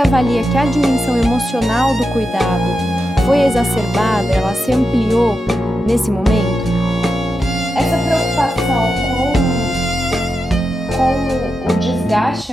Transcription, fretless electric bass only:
\new Staff \with { instrumentName = "Fretless electric bass" } { \clef bass \time 4/4 \key bes \minor \tempo 4 = 77 bes,,8 bes,,4. bes,,4 bes,,8 f,8 | bes,,8 bes,,4. bes,,4 bes,,8 des,8 | bes,,8 bes,,4. bes,,4 bes,,8 ges,,8 | f,,8 f,,4. f,,4 f,8 a,8 | }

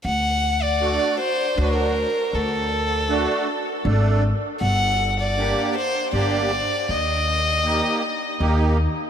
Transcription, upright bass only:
\new Staff \with { instrumentName = "Upright bass" } { \clef bass \time 3/4 \tempo 4 = 79 d,2 d,4 | d,2 gis,,4 | g,,2 g,,4 | ees,2 ees,4 | }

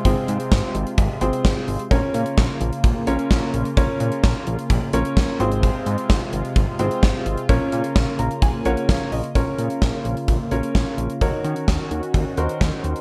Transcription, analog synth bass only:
\new Staff \with { instrumentName = "Analog synth bass" } { \clef bass \time 4/4 \key bes \minor \tempo 4 = 129 aes,,16 r16 aes,16 r16 aes,,16 r16 aes,,16 r16 aes,,16 r16 aes,,16 r16 aes,,16 r16 aes,,16 r16 | bes,,16 r16 bes,16 r16 bes,,16 r16 bes,,16 r16 bes,,16 r16 bes,,16 r16 bes,,16 r16 bes,,16 r16 | bes,,16 r16 bes,16 r16 bes,,16 r16 bes,,16 r16 bes,,16 r16 bes,,16 r16 bes,,16 r16 aes,,8~ | aes,,16 r16 aes,16 r16 aes,,16 r16 aes,,16 r16 aes,,16 r16 aes,,16 r16 aes,,16 r16 aes,,16 r16 |
bes,,16 r16 bes,16 r16 bes,,16 r16 bes,,16 r16 bes,,16 r16 bes,,16 r16 bes,,16 r16 bes,,16 r16 | bes,,16 r16 bes,16 r16 bes,,16 r16 bes,,16 r16 bes,,16 r16 bes,,16 r16 bes,,16 r16 bes,,16 r16 | ees,16 r16 ees16 r16 ees,16 r16 ees,16 r16 ees,16 r16 ees,16 r16 ees,16 r16 ees,16 r16 | }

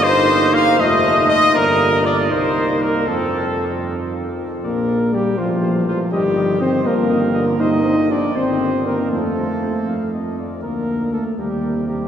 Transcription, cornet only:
\new Staff \with { instrumentName = "Cornet" } { \time 6/8 \key f \mixolydian \tempo 4. = 80 c''4 f''8 ees''4 ees''8 | bes'4 d''8 c''4 bes'8 | a'4. r4. | d''8 d''8 d''8 c''8 c''8 c''8 |
ees''8 ees''8 ees''8 ees''8 ees''8 ees''8 | c''8 c''8 c''8 c''8 c''8 c''8 | c''8 c''8 c''8 f''8 ees''8 d''8 | bes'8 bes'8 bes'8 bes'8 bes'8 bes'8 | }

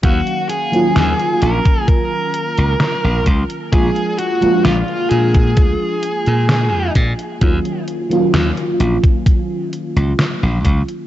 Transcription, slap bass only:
\new Staff \with { instrumentName = "Slap bass" } { \clef bass \time 4/4 \key ees \minor \tempo 4 = 65 ees,16 r8. ees,16 r16 bes,,16 r4 des,16 r16 bes,,16 des,16 r16 | bes,,16 r8. bes,,16 r16 bes,8 d,16 r8 bes,8 f,16 bes,16 r16 | ees,16 r8. ees,16 r16 bes,,16 r4 des,16 r16 bes,,16 des,16 r16 | }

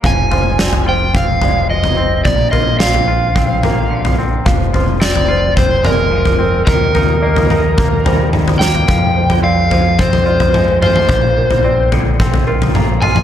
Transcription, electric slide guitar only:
\new Staff \with { instrumentName = "Electric slide guitar" } { \time 4/4 \key f \dorian \tempo 4 = 109 aes''4. g''8 f''4 ees''4 | d''8 ees''8 f''2~ f''8 r8 | r4 d''4 c''8 bes'4. | bes'2. r8 g''8~ |
g''4 f''4 c''4. c''8~ | c''4. r2 aes''8 | }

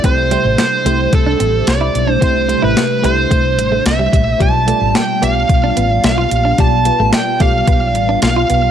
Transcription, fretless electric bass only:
\new Staff \with { instrumentName = "Fretless electric bass" } { \clef bass \time 4/4 \key c \major \tempo 4 = 110 c,8. a,,16 r8 c,8 c,8 a,,8 c,8 b,,8 | c,8. a,,16 r8 c,8 c,8 a,,8 c,8 bes,,8 | b,,8. a,,16 r8 b,,8 b,,8 a,,8 b,,8 bes,,8 | b,,8. a,,16 r8 b,,8 b,,8 a,,8 b,,8 b,,8 | }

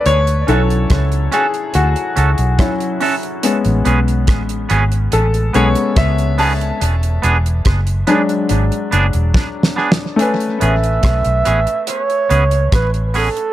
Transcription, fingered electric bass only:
\new Staff \with { instrumentName = "Fingered electric bass" } { \clef bass \time 4/4 \key a \major \tempo 4 = 71 d,8 b,,8 cis,8 r8 d,16 r16 cis,16 b,,16 r4 | r16 a,,16 b,,8 a,,8 gis,,8 a,,8 b,,16 r16 cis,4 | e,,8 e,,8 fis,,8 r8 gis,,16 r16 fis,,16 e,,16 r4 | r8 a,,8 b,,16 b,,16 a,,16 r8. cis,8 a,,8. r16 | }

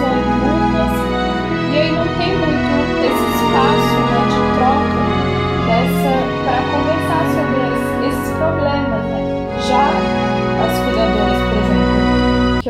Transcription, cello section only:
\new Staff \with { instrumentName = "Cello section" } { \time 3/4 \key b \major \tempo 4 = 57 dis'8 e'8 dis'4 fis'4 | f'8 aes'8 ces''8 ais'8 aes'4 | fis'2~ fis'8 r8 | gis'8 fis'2~ fis'8 | }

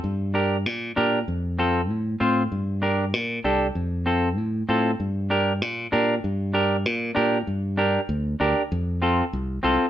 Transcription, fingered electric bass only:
\new Staff \with { instrumentName = "Fingered electric bass" } { \clef bass \time 4/4 \key g \minor \tempo 4 = 194 g,2 bes,4 bes,4 | f,2 a,4 a,4 | g,2 bes,4 c,4 | f,2 a,4 a,4 |
g,2 bes,4 bes,4 | g,2 bes,4 bes,4 | g,2 d,4 d,8 r8 | f,2 c,4 c,8 r8 | }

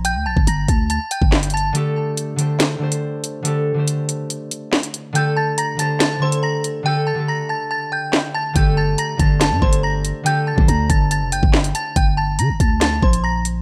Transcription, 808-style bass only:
\new Staff \with { instrumentName = "808-style bass" } { \clef bass \time 4/4 \key g \minor \tempo 4 = 141 bes,,16 d,16 bes,,16 g,,16 g,,8 d,8. r8 g,,4~ g,,16 | r1 | r1 | r1 |
r1 | g,,4 r8 g,,8. g,16 g,,4~ g,,16 r16 | r8. bes,,16 d,8 g,,8. f,,16 g,,16 g,,8. r8 | g,,4 d16 g,,16 d,4 bes,,4. | }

